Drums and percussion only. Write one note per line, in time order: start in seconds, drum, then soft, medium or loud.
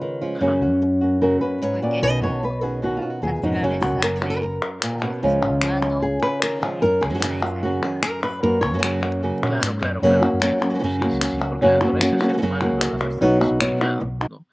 4.02 clap medium
4.22 clap soft
4.82 clap medium
5.02 clap soft
5.62 clap medium
5.82 clap soft
6.42 clap medium
6.63 clap soft
7.22 clap medium
7.42 clap soft
8.03 clap medium
8.83 clap medium
9.03 clap soft
9.63 clap medium
9.83 clap soft
10.42 clap medium
11.21 clap medium
11.42 clap soft
12.01 clap medium
12.21 clap soft
12.81 clap medium
13.01 clap soft
13.61 clap medium
13.81 clap soft